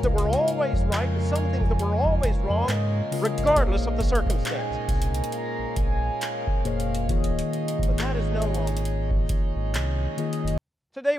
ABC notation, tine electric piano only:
X:1
M:4/4
L:1/16
Q:"Swing 16ths" 1/4=68
K:Bbm
V:1 name="Tine electric piano"
[D,A,FBe]6- [D,A,FBe] z6 z [D,A,FBf]2 | [B,,B,Acde]6- [B,,B,Acde] z6 z [B,,B,Acde]2 | [E,B,FAd]6- [E,B,FAd] z6 z [E,B,FAe]2 |]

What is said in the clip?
that were always right and some things that were always wrong, regardless of the circumstances. But that is no longer the case. Today,